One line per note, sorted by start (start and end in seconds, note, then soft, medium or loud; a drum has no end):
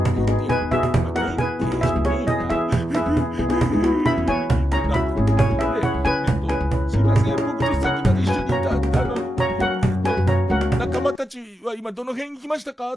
0.00 0.11 F#2 loud
0.00 0.47 F#4 medium
0.00 0.46 D#5 medium
0.05 cajon bass loud
0.16 0.35 G#1 medium
0.16 0.23 B3 medium
0.16 0.23 D#4 medium
0.16 0.24 F#4 medium
0.27 0.41 B3 medium
0.27 0.41 D#4 medium
0.27 0.42 G#4 loud
0.27 cajon slap loud
0.39 cajon slap soft
0.48 0.63 B3 medium
0.48 0.63 D#4 medium
0.48 0.63 G#4 medium
0.48 0.60 B4 medium
0.48 0.59 G#5 loud
0.48 cajon bass medium
0.48 cajon slap medium
0.61 0.70 D#2 medium
0.71 0.90 D#3 medium
0.71 0.94 B3 medium
0.71 0.94 D#4 medium
0.71 0.95 F#4 medium
0.71 1.14 G#4 medium
0.71 1.18 E5 loud
0.71 cajon bass medium
0.83 cajon bass medium
0.94 1.21 E2 loud
0.94 cajon bass loud
1.14 1.29 B3 medium
1.14 1.30 E4 medium
1.14 1.30 G#4 medium
1.14 1.28 A#4 medium
1.14 1.26 F#5 loud
1.14 cajon slap medium
1.27 1.54 E2 medium
1.27 cajon slap soft
1.37 1.52 B3 medium
1.37 1.52 E4 medium
1.37 1.52 G#4 medium
1.37 1.82 B4 medium
1.37 1.85 G#5 loud
1.37 cajon bass medium
1.60 1.88 B1 loud
1.60 1.67 B3 medium
1.60 1.68 E4 medium
1.60 1.68 G#4 medium
1.60 cajon slap soft
1.71 1.85 B3 medium
1.71 1.85 E4 medium
1.71 1.86 F#4 medium
1.71 cajon slap medium
1.81 2.04 G#4 medium
1.81 2.03 E5 loud
1.81 cajon bass loud
1.94 2.13 C#2 medium
1.94 2.01 B3 medium
1.94 2.01 E4 medium
1.94 2.01 G#4 medium
2.05 2.19 B3 medium
2.05 2.19 E4 medium
2.05 2.27 E4 medium
2.05 2.19 G#4 medium
2.05 2.28 C#5 loud
2.05 cajon slap medium
2.17 cajon slap soft
2.27 2.41 B3 medium
2.27 2.41 E4 medium
2.27 2.42 G#4 medium
2.27 2.50 G#4 medium
2.27 2.50 D#5 medium
2.27 cajon bass loud
2.40 2.49 E2 medium
2.49 2.68 E3 loud
2.49 2.76 B3 medium
2.49 2.77 E4 medium
2.49 2.77 G#4 medium
2.49 2.93 G#4 medium
2.49 2.91 E5 loud
2.49 cajon slap medium
2.62 cajon slap soft
2.72 2.99 E2 loud
2.72 cajon bass loud
2.94 3.08 B3 medium
2.94 3.08 E4 medium
2.94 3.80 G#4 medium
2.94 3.08 B4 medium
2.94 3.79 E5 loud
2.94 cajon slap medium
3.06 3.32 E2 medium
3.06 cajon slap soft
3.16 3.30 B3 medium
3.16 3.30 E4 medium
3.16 3.31 G#4 medium
3.16 cajon bass medium
3.38 3.66 B1 loud
3.38 3.45 B3 medium
3.38 3.45 E4 medium
3.38 3.46 G#4 medium
3.38 cajon slap soft
3.49 3.63 B3 loud
3.49 3.63 E4 medium
3.49 3.63 G#4 loud
3.49 cajon slap medium
3.61 cajon bass loud
3.72 3.91 C#2 medium
3.72 3.79 B3 medium
3.72 3.79 E4 medium
3.72 3.79 G#4 medium
3.82 3.96 B3 medium
3.82 3.96 E4 medium
3.82 3.97 F#4 loud
3.82 cajon slap loud
3.95 cajon slap soft
4.05 4.19 B3 medium
4.05 4.19 E4 medium
4.05 4.19 G#4 medium
4.05 4.16 E5 medium
4.05 4.16 B5 loud
4.05 cajon bass medium
4.18 4.26 E2 medium
4.26 4.46 E3 loud
4.26 4.49 B3 medium
4.26 4.50 E4 medium
4.26 4.50 B4 medium
4.26 4.70 C#5 medium
4.26 4.74 G#5 loud
4.26 cajon slap medium
4.39 cajon slap soft
4.50 4.76 C#2 loud
4.50 cajon bass loud
4.71 4.85 C#4 medium
4.71 4.85 E4 medium
4.71 4.86 G#4 medium
4.71 4.94 C#5 medium
4.71 4.95 A#5 loud
4.71 cajon slap loud
4.84 5.10 C#2 medium
4.84 cajon slap soft
4.94 5.07 C#4 medium
4.94 5.08 E4 medium
4.94 5.08 F#4 medium
4.94 5.36 E5 medium
4.94 5.35 B5 medium
4.94 cajon bass medium
5.15 5.44 G#1 loud
5.15 5.23 C#4 medium
5.15 5.23 E4 medium
5.15 5.23 G#4 medium
5.15 cajon slap soft
5.27 5.40 C#4 medium
5.27 5.41 E4 medium
5.27 5.41 G#4 medium
5.27 cajon slap medium
5.37 5.60 C#5 medium
5.37 5.61 G#5 medium
5.37 cajon bass loud
5.49 5.68 A#1 medium
5.49 5.56 C#4 medium
5.49 5.56 E4 medium
5.49 5.56 G#4 medium
5.59 5.74 C#4 medium
5.59 5.74 E4 medium
5.59 5.81 G#4 medium
5.59 5.74 B4 medium
5.59 5.80 E5 medium
5.59 cajon slap loud
5.72 cajon slap soft
5.83 5.96 C#4 medium
5.83 5.96 E4 medium
5.83 5.97 G#4 medium
5.83 6.05 C#5 medium
5.83 6.04 F#5 medium
5.83 cajon bass loud
5.94 6.03 C#2 medium
6.04 6.23 C#3 loud
6.04 6.31 C#4 medium
6.04 6.31 E4 medium
6.04 6.32 B4 medium
6.04 6.47 B4 medium
6.04 6.47 G#5 loud
6.04 cajon slap medium
6.17 cajon slap soft
6.27 6.54 C#2 loud
6.27 cajon bass loud
6.48 6.62 C#4 medium
6.48 6.63 E4 medium
6.48 6.63 G#4 medium
6.48 7.34 B4 medium
6.48 7.34 G#5 medium
6.48 cajon slap loud
6.61 6.87 C#2 medium
6.61 cajon slap soft
6.71 6.85 C#4 medium
6.71 6.85 E4 medium
6.71 6.85 B4 medium
6.71 cajon bass medium
6.93 7.20 G#1 loud
6.93 7.00 C#4 medium
6.93 7.00 E4 medium
6.93 7.00 A#4 medium
7.04 7.17 C#4 medium
7.04 7.18 E4 medium
7.04 7.18 G#4 medium
7.04 cajon slap soft
7.16 cajon bass loud
7.26 7.45 A#1 medium
7.26 7.33 C#4 medium
7.26 7.33 E4 medium
7.26 7.34 G#4 medium
7.37 7.51 C#4 medium
7.37 7.51 E4 medium
7.37 7.51 G#4 loud
7.37 cajon slap loud
7.50 cajon slap soft
7.59 7.73 C#4 medium
7.59 7.73 E4 medium
7.59 7.74 G#4 medium
7.59 7.82 C#5 medium
7.59 7.82 A#5 loud
7.59 cajon bass medium
7.72 7.81 C#2 medium
7.81 8.01 C#3 medium
7.81 8.04 C#4 medium
7.81 8.04 E4 medium
7.81 8.04 G#4 medium
7.81 8.25 A#4 medium
7.81 8.29 F#5 loud
7.81 cajon slap medium
7.94 cajon slap soft
8.05 8.32 F#2 loud
8.05 cajon bass loud
8.26 8.40 A#3 medium
8.26 8.40 C#4 medium
8.26 8.40 F#4 medium
8.26 8.49 B4 medium
8.26 8.50 G#5 loud
8.26 cajon slap medium
8.38 8.65 F#2 loud
8.38 cajon slap soft
8.48 8.62 A#3 medium
8.48 8.62 C#4 medium
8.48 8.62 F#4 medium
8.48 8.92 C#5 medium
8.48 8.96 A#5 loud
8.48 cajon bass medium
8.70 8.98 C#2 loud
8.70 8.78 A#3 medium
8.70 8.78 C#4 medium
8.70 8.78 F#4 medium
8.70 cajon slap soft
8.81 8.95 A#3 medium
8.81 8.96 C#4 medium
8.81 8.96 F#4 medium
8.81 cajon slap medium
8.94 9.16 A#4 medium
8.94 9.16 F#5 medium
8.94 cajon bass loud
9.04 9.23 E2 medium
9.04 9.11 A#3 medium
9.04 9.11 C#4 medium
9.04 9.11 G#4 medium
9.14 9.28 A#3 medium
9.14 9.29 C#4 medium
9.14 9.29 F#4 medium
9.14 cajon slap medium
9.28 cajon slap soft
9.37 9.51 A#3 medium
9.37 9.51 C#4 medium
9.37 9.51 F#4 medium
9.37 9.60 C#5 medium
9.37 9.62 A#5 loud
9.37 cajon bass medium
9.50 9.58 F#2 medium
9.58 9.78 F#3 medium
9.58 9.86 A#3 medium
9.58 9.86 C#4 medium
9.58 9.87 F#4 medium
9.58 10.03 A#4 medium
9.58 10.02 F#5 loud
9.58 cajon slap medium
9.83 10.10 F#2 loud
9.83 cajon bass loud
10.03 10.17 A#3 medium
10.03 10.18 C#4 medium
10.03 10.18 F#4 medium
10.03 10.26 B4 medium
10.03 10.28 G#5 loud
10.03 cajon slap loud
10.17 10.43 F#2 medium
10.17 cajon slap soft
10.26 10.40 A#3 medium
10.26 10.40 C#4 medium
10.26 10.41 F#4 medium
10.26 10.38 C#5 medium
10.26 10.38 A#5 medium
10.26 cajon bass medium
10.48 10.77 C#2 loud
10.48 10.55 A#3 medium
10.48 10.56 C#4 medium
10.48 10.56 F#4 medium
10.48 10.92 A#4 medium
10.48 10.92 F#5 medium
10.48 cajon slap soft
10.60 10.74 A#3 medium
10.60 10.74 C#4 medium
10.60 10.74 F#4 medium
10.60 cajon slap medium
10.72 cajon bass loud
10.82 11.01 E2 medium
10.82 10.89 A#3 medium
10.82 10.89 C#4 medium
10.82 10.90 F#4 medium
10.92 11.07 A#3 medium
10.92 11.07 C#4 medium
10.92 11.07 F#4 medium
10.92 cajon slap loud
11.06 cajon slap soft